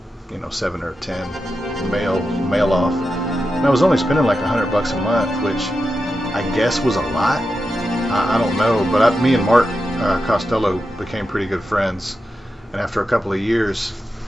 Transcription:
0.59 F3 A#3 C4 G4 A4 C5 F5 A5
2.19 D#4
3.79 F#3 D4 C5 F#5
5.39 F3 A#3 A#4 A5
6.99 F3 A#3 C4 F4 G4 A#4 C5 G5 A5

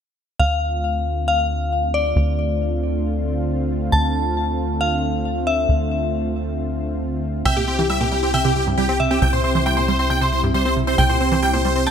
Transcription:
0.40 D2 D3 A3 C4 F4 F5
1.28 F5
1.94 D5
2.16 D2
3.92 D2 A5
4.81 F5
5.47 E5
5.69 D2
7.45 C2 C3 C4 E4 G4 E5 G5 E6
7.57 A#2 G4 G5
7.67 C4 G4 G5
7.78 E3 G4 G5
7.90 G3 E5 E6
8.01 A#2 G4 G5
8.11 G3 G4 G5
8.23 C4 G4 G5
8.34 C3 E5 G5 E6
8.45 C3 G4 G5
8.56 C2 G4 G5
8.67 G2
8.78 G3 G4 G5
8.89 C4 G4 G5
9.00 C3 E5
9.11 C4 G4 G5
9.22 C2 C3 G5 G6
9.33 A#2 C5 C6
9.44 C4 C5 C6
9.55 E3 C5 C6
9.66 G3 G5 G6
9.77 A#2 C5 C6
9.88 G3 C5 C6
9.99 C4 C5 C6
10.10 C3 G5 G6
10.21 C3 C5 C6
10.32 C2 C5 C6
10.43 G2
10.54 G3 C5 C6
10.65 C4 C5 C6
10.77 C3
10.87 C4 C5 C6
10.98 C2 C3 G5 G6
11.09 A#2 C5 C6
11.20 C4 C5 C6
11.31 E3 C5 C6
11.42 G3 G5 G6
11.53 A#2 C5 C6
11.64 G3 C5 C6
11.76 C4 C5 C6
11.86 C3 G5 A5 G6

